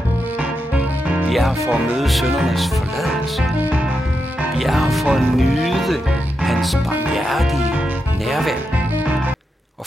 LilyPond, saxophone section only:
\new Staff \with { instrumentName = "Saxophone section" } { \time 4/4 \key bes \minor \tempo 4 = 180 bes8 bes4. des'8 ees'4. | des'8 ees'4 f'4 f'4 r8 | a8 a4. c'8 ees'4 c'8~ | c'4 ees'8 c'8 ees'4. r8 |
bes8 bes4. des'8 r4. | des'8 ees'4 f'4 f'4 r8 | a8 a4. c'8 ees'8 ees'8 c'8 | }